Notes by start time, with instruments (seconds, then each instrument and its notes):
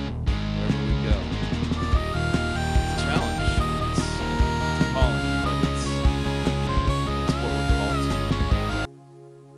0.07 fingered electric bass D#1, distorted electric guitar D#2 A#2
0.26 fingered electric bass G#1, distorted electric guitar G#2 D#3 G#3, kick, open hi-hat
0.69 fingered electric bass C#2, distorted electric guitar C#3 G#3 C#4, snare, open hi-hat
0.90 kick
1.10 fingered electric bass D#1, distorted electric guitar D#2 A#2 D#3, kick, snare
1.22 snare
1.31 fingered electric bass G#1, distorted electric guitar G#2 D#3 G#3, snare
1.42 snare
1.52 fingered electric bass D#1, distorted electric guitar D#2 A#2 D#3, snare
1.62 snare
1.71 snare
1.77 harmonica D5
1.82 snare
1.92 fingered electric bass D#1, distorted electric guitar D#2 A#2 D#3, reed electric piano F4 G4 D#5, kick, crash
1.97 harmonica D#5
2.13 fingered electric bass D#1, distorted electric guitar D#2 A#2 D#3, reed electric piano F4 G4 D#5, harmonica F5, crash
2.34 fingered electric bass D#1, distorted electric guitar D#2 A#2 D#3, reed electric piano F4 G4 D#5, snare, clap, crash
2.45 snare
2.54 fingered electric bass D#1, distorted electric guitar D#2 A#2 D#3, reed electric piano F4 G4 D#5, harmonica G5, crash
2.74 fingered electric bass D#1, distorted electric guitar D#2 A#2 D#3, reed electric piano F4 G4 D#5, kick, crash
2.96 fingered electric bass D#1, distorted electric guitar D#2 A#2 D#3, reed electric piano F4 G4 D#5, harmonica F5, crash
3.16 fingered electric bass D#1, distorted electric guitar D#2 A#2 D#3, reed electric piano F4 G4 D#5, snare, clap, crash
3.20 harmonica G5
3.37 fingered electric bass G1, distorted electric guitar D#2 A#2 D#3, reed electric piano F4 G4 D#5, harmonica F5, crash
3.47 kick
3.57 fingered electric bass D#1, distorted electric guitar D#2 A#2 D#3, reed electric piano F4 G4 D#5, harmonica D#5, kick, crash
3.78 fingered electric bass D#1, distorted electric guitar D#2 A#2 D#3, reed electric piano F4 G4 D#5, harmonica D#5, crash
3.98 fingered electric bass D#1, distorted electric guitar D#2 A#2 D#3, reed electric piano F4 G4 D#5, snare, clap, crash
4.03 harmonica A#4
4.18 fingered electric bass D#1, distorted electric guitar D#2 A#2 D#3, reed electric piano F4 G4 C5, crash
4.39 fingered electric bass D#1, distorted electric guitar D#2 A#2 D#3, reed electric piano F4 G4 D#5, kick, crash
4.59 distorted electric guitar D#2 A#2 D#3, fingered electric bass D#2, reed electric piano F4 G4 D#5, crash
4.80 fingered electric bass C2, distorted electric guitar D#2 A#2 D#3, reed electric piano F4 G4 D#5, snare, clap, crash
5.01 fingered electric bass C#2, distorted electric guitar C#3 G#3 C#4, reed electric piano F4 G#4 C#5, kick, crash
5.06 harmonica F5
5.21 fingered electric bass C#2, distorted electric guitar C#3 G#3 C#4, crash
5.42 fingered electric bass C#2, distorted electric guitar C#3 G#3 C#4, reed electric piano F4 G#4 C#5, harmonica D#5, crash
5.63 fingered electric bass C#2, distorted electric guitar C#3 G#3 C#4, reed electric piano F4 G#4 C#5, snare, clap, crash
5.74 snare
5.84 fingered electric bass C#2, distorted electric guitar C#3 G#3 C#4, reed electric piano F4 G#4 C#5, harmonica C#5, crash
6.03 fingered electric bass C#2, distorted electric guitar C#3 G#3 C#4, reed electric piano F4 G#4 C#5, harmonica G#4, kick, crash
6.25 fingered electric bass C#2, distorted electric guitar C#3 G#3 C#4, reed electric piano F4 G#4 C#5, crash
6.45 fingered electric bass C#2, distorted electric guitar C#3 G#3 C#4, reed electric piano F4 G#4 C#5, snare, clap, crash
6.66 fingered electric bass F1, distorted electric guitar C#3 G#3 C#4, reed electric piano F4 G#4 C#5, harmonica C5, crash
6.77 kick
6.86 fingered electric bass C#2, distorted electric guitar C#3 G#3 C#4, reed electric piano F4 G#4 C#5, harmonica C#5, kick, crash
7.07 fingered electric bass C#2, distorted electric guitar C#3 G#3 C#4, reed electric piano F4 G#4 C#5, harmonica D#5, crash
7.26 fingered electric bass C#2, distorted electric guitar C#3 G#3 C#4, reed electric piano F4 C#5, harmonica F5, snare, clap, crash
7.39 snare
7.48 fingered electric bass C#2, distorted electric guitar C#3 G#3 C#4, reed electric piano F4 G#4 C#5, crash
7.69 fingered electric bass C#2, distorted electric guitar C#3 G#3 C#4, reed electric piano F4 G#4 A#4, kick, crash
7.89 fingered electric bass C#2, distorted electric guitar C#3 G#3 C#4, reed electric piano F4 G#4 D#5, clap, crash
7.98 harmonica D#5
8.10 fingered electric bass G1, distorted electric guitar C#3 G#3 C#4, reed electric piano F4 G#4 C#5, snare, clap
8.31 distorted electric guitar C#3 G#3 C#4, reed electric piano F4 G#4, harmonica C#5, snare
8.40 floor tom
8.50 fingered electric bass G#1, distorted electric guitar G#2 D#3 G#3, reed electric piano D#4 G#4 C5, harmonica D#5, kick, crash
8.71 fingered electric bass G#1, distorted electric guitar G#2 D#3 G#3, reed electric piano D#4 G#4 C5, harmonica F5, crash